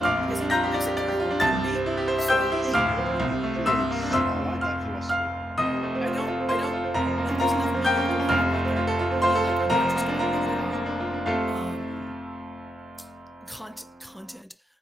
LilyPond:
\new Staff \with { instrumentName = "Grand piano" } { \time 3/4 \key f \major \tempo 4 = 128 << { <f'' d''' f'''>4 <bes'' g''' bes'''>2 | <a'' a'''>2 <g'' e''' g'''>4 | <f'' d''' f'''>2 <e'' c''' e'''>4 | <e'' c''' e'''>4 <f'' c''' f'''>4 <f'' f'''>4 |
<ees'' ees'''>2 <c'' c'''>4 | <bes' bes''>4 <bes' bes''>4 <g'' g'''>4 | <f'' f'''>2 <c'' c'''>4 | <bes' bes''>4 <bes' bes''>4 r4 |
<f, c a c' f' a' f''>2.~ | <f, c a c' f' a' f''>2. | } \\ { bes,,16 f,16 g16 d'16 f'16 g'16 d''16 g'16 d''16 g'16 f'16 d'16 | c,16 g,16 g16 c'16 e'16 g'16 c''16 e''16 c''16 g'16 e'16 c'16 | d,16 a,16 f16 c'16 c,16 c16 a16 c'16 c,16 g,16 bes16 d'16 | <f,, f, a c' f'>2. |
<f,, f,>16 c16 a16 c'16 f'16 a'16 f'16 c'16 f'16 a'16 f'16 c'16 | <f,, f,>16 f16 bes16 des'16 f'16 des'16 bes16 f16 bes16 des'16 f'16 des'16 | <f,, f,>16 c16 a16 c'16 f'16 a'16 f'16 c'16 f'16 a'16 f'16 c'16 | <f,, f,>16 f16 bes16 d'16 f'16 d'16 bes16 f16 bes16 d'16 f'16 d'16 |
r2. | r2. | } >> }